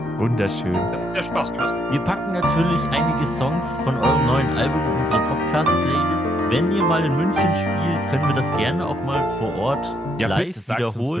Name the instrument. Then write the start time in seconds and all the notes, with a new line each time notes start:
grand piano
Already playing: A#1 D#3 A#3 D#4 G4 A#4 D#5 G5 A#5
0.06 D#4
0.18 A#3
0.33 D#4
0.46 A#3
0.61 D#4
0.74 A#1 A#4 F5 A#5
0.88 D4
1.01 F4
1.16 D4
1.31 A#3
1.46 D4
1.59 F3 F5 D6 F6
1.75 D4
1.90 A#3
2.05 D4
2.17 F4
2.30 D4
2.43 D2 D5 A#5 D6
2.57 F4
2.70 A#3
2.82 F4
2.96 A#3 A#4 F5 A#5
3.11 F4
3.23 F3
3.38 F4
3.52 A#3
3.65 F4
3.79 A#3
3.92 F4
4.03 D#2 A#4 G5 A#5
4.19 D#4
4.32 G4
4.47 D#4
4.59 A#3
4.73 D#4
4.86 G3
4.99 D#4
5.11 A#3 D#5 A#5 D#6
5.27 D#4
5.39 G4
5.55 D#4
5.66 F2 D5 D6
5.82 D#4
5.94 F4
6.10 D#4
6.25 A3
6.39 D#4
6.53 F3
6.67 D#4
6.80 A3 C5 A5 C6
6.96 D#4
7.11 F4
7.24 D#4
7.36 G2 G4 D5 G5
7.52 D4
7.66 A#3
7.80 D4
7.94 A#3
8.09 D4
8.23 D3 D5 D6
8.40 D4
8.52 F2 A4 F5 A5
8.68 F4
8.83 D#4
8.98 F4
9.14 A#1 A4 F5 A5
9.30 F4
9.44 D4
9.59 F4
9.73 A#3 A#4 F5 A#5
9.90 F4
10.05 D3
10.20 F4
10.35 A#3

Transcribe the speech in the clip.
Wunderschön. Hat sehr Spaß gemacht. Wir packen natürlich einige Songs von eurem neuen Album in unsere Podcast-Playlist. Wenn ihr mal in München spielt, können wir das gerne auch mal vor Ort Ja, live bitte sagt uns wiederholen.